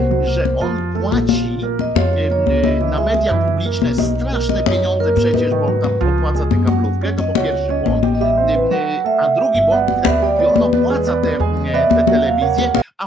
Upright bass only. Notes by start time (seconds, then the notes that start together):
Already playing: C2
0.60 F2
1.11 A#1
1.95 F2
2.46 C#2
3.30 F#2
3.81 B1
4.66 F#2
5.16 G#2
6.01 C#2
6.51 F#2
7.35 C#2
7.86 A1
9.54 G1
10.05 D2
10.56 E2
11.40 E2
11.90 D#2
12.74 A#1